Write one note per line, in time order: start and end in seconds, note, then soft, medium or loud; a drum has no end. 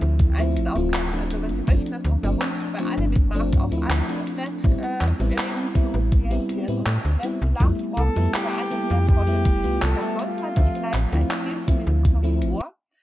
0.00 0.58 D2 medium
0.00 0.34 F3 medium
0.00 0.34 A3 medium
0.00 0.35 C4 medium
0.00 0.35 E4 medium
0.00 closed hi-hat soft
0.19 kick loud
0.19 closed hi-hat medium
0.38 0.71 F3 medium
0.38 0.71 A3 medium
0.38 0.72 C4 medium
0.38 0.72 E4 loud
0.38 closed hi-hat soft
0.57 0.69 A1 medium
0.57 closed hi-hat medium
0.75 1.51 D1 medium
0.75 1.08 F3 medium
0.75 1.08 A3 medium
0.75 1.09 C4 medium
0.75 1.09 F4 loud
0.75 closed hi-hat soft
0.94 clap loud
0.94 closed hi-hat medium
1.12 1.63 F3 medium
1.12 1.64 A3 medium
1.12 1.64 C4 medium
1.12 1.64 D4 medium
1.12 closed hi-hat soft
1.30 closed hi-hat medium
1.49 1.61 G1 medium
1.49 closed hi-hat soft
1.67 1.80 G1 medium
1.67 2.19 F3 medium
1.67 2.19 A3 medium
1.67 2.20 C4 medium
1.67 2.20 D4 medium
1.67 kick loud
1.67 closed hi-hat medium
1.86 closed hi-hat soft
2.04 2.17 D2 loud
2.04 closed hi-hat medium
2.23 2.35 G1 medium
2.23 2.74 F3 medium
2.23 2.75 A3 medium
2.23 2.75 C4 medium
2.23 2.75 D4 medium
2.23 closed hi-hat soft
2.42 clap loud
2.42 closed hi-hat medium
2.60 closed hi-hat soft
2.79 3.30 F3 medium
2.79 3.31 A3 medium
2.79 3.31 C4 medium
2.79 3.31 D4 loud
2.79 closed hi-hat medium
2.98 3.55 G1 medium
2.98 closed hi-hat soft
3.15 kick loud
3.15 closed hi-hat medium
3.34 3.67 F3 medium
3.34 3.67 A3 medium
3.34 3.68 C4 medium
3.34 3.68 D4 loud
3.34 closed hi-hat soft
3.53 3.71 G2 medium
3.53 kick loud
3.53 closed hi-hat medium
3.71 3.86 D2 soft
3.71 4.04 F3 medium
3.71 4.04 A3 medium
3.71 4.05 C4 medium
3.71 4.05 E4 loud
3.71 closed hi-hat soft
3.89 4.02 D2 medium
3.89 clap loud
3.89 closed hi-hat medium
4.08 4.59 F3 medium
4.08 4.60 A3 medium
4.08 4.60 C4 medium
4.08 4.60 D4 medium
4.08 closed hi-hat soft
4.27 closed hi-hat medium
4.46 closed hi-hat soft
4.63 4.76 A1 medium
4.63 5.15 G3 medium
4.63 5.16 B3 medium
4.63 5.16 C4 medium
4.63 5.16 E4 medium
4.63 kick loud
4.63 closed hi-hat medium
4.83 closed hi-hat soft
5.01 5.13 E2 loud
5.01 clap medium
5.01 closed hi-hat medium
5.19 5.32 A1 medium
5.19 5.70 G3 medium
5.19 5.71 B3 medium
5.19 5.71 C4 medium
5.19 5.71 E4 medium
5.19 closed hi-hat soft
5.38 clap loud
5.38 closed hi-hat medium
5.57 closed hi-hat soft
5.74 6.26 G3 medium
5.74 6.26 B3 medium
5.74 6.27 C4 medium
5.74 6.27 E4 medium
5.74 kick loud
5.74 closed hi-hat medium
5.94 6.39 A1 medium
5.94 closed hi-hat soft
6.12 kick loud
6.12 closed hi-hat medium
6.30 6.63 G3 medium
6.30 6.63 B3 medium
6.30 6.64 C4 medium
6.30 6.64 E4 loud
6.30 closed hi-hat soft
6.49 closed hi-hat medium
6.67 6.83 A2 soft
6.67 6.82 G3 medium
6.67 6.82 B3 medium
6.67 6.82 C4 medium
6.67 6.82 E4 medium
6.67 closed hi-hat soft
6.86 6.98 A2 medium
6.86 clap loud
6.86 closed hi-hat medium
7.05 7.17 D2 medium
7.05 closed hi-hat soft
7.23 7.38 G3 medium
7.23 7.38 B3 medium
7.23 7.38 C4 medium
7.23 7.38 E4 medium
7.23 closed hi-hat medium
7.42 7.54 C2 loud
7.42 closed hi-hat soft
7.59 7.73 F2 loud
7.59 8.11 G3 medium
7.59 8.12 A3 medium
7.59 8.12 B3 medium
7.59 8.12 E4 medium
7.59 kick loud
7.59 closed hi-hat medium
7.79 closed hi-hat soft
7.97 8.09 C2 loud
7.97 8.32 A4 loud
7.97 closed hi-hat medium
8.15 8.28 F2 medium
8.15 8.67 G3 medium
8.15 8.67 A3 medium
8.15 8.67 B3 medium
8.15 8.68 E4 medium
8.15 closed hi-hat soft
8.34 9.05 G4 loud
8.34 clap loud
8.34 closed hi-hat medium
8.53 closed hi-hat soft
8.71 9.23 G3 medium
8.71 9.23 A3 medium
8.71 9.23 B3 medium
8.71 9.23 E4 medium
8.71 closed hi-hat medium
8.90 9.47 F2 medium
8.90 closed hi-hat soft
9.09 9.84 G4 loud
9.09 kick loud
9.09 closed hi-hat medium
9.27 9.60 G3 medium
9.27 9.60 A3 medium
9.27 9.60 B3 medium
9.27 9.60 E4 loud
9.27 closed hi-hat soft
9.45 9.64 F1 medium
9.45 kick loud
9.45 closed hi-hat medium
9.63 9.79 C2 soft
9.63 9.96 G3 medium
9.63 9.97 A3 medium
9.63 9.97 B3 medium
9.63 9.97 F4 loud
9.63 closed hi-hat soft
9.82 9.95 C2 medium
9.82 10.20 A4 loud
9.82 clap loud
9.82 closed hi-hat medium
10.01 10.52 G3 medium
10.01 10.52 A3 medium
10.01 10.52 B3 medium
10.01 10.53 E5 medium
10.01 closed hi-hat soft
10.19 11.27 F4 medium
10.19 closed hi-hat medium
10.38 closed hi-hat soft
10.55 10.69 D2 medium
10.55 11.07 F3 medium
10.55 11.08 A3 medium
10.55 11.08 C4 medium
10.55 11.08 E5 medium
10.55 kick loud
10.55 closed hi-hat medium
10.75 closed hi-hat soft
10.93 11.06 A1 medium
10.93 clap medium
10.93 closed hi-hat medium
11.12 11.24 D2 medium
11.12 11.63 F3 medium
11.12 11.63 A3 medium
11.12 11.64 C4 medium
11.12 11.64 E4 medium
11.12 closed hi-hat soft
11.31 clap loud
11.31 closed hi-hat medium
11.50 closed hi-hat soft
11.67 12.19 F3 medium
11.67 12.19 A3 medium
11.67 12.19 C4 medium
11.67 12.20 E4 medium
11.67 kick loud
11.67 closed hi-hat medium
11.87 12.43 D2 medium
11.87 closed hi-hat soft
12.05 kick loud
12.05 closed hi-hat medium
12.23 12.56 F3 loud
12.23 12.56 A3 medium
12.23 12.56 C4 medium
12.23 12.57 E4 loud
12.23 closed hi-hat soft
12.42 12.54 A1 medium
12.42 closed hi-hat medium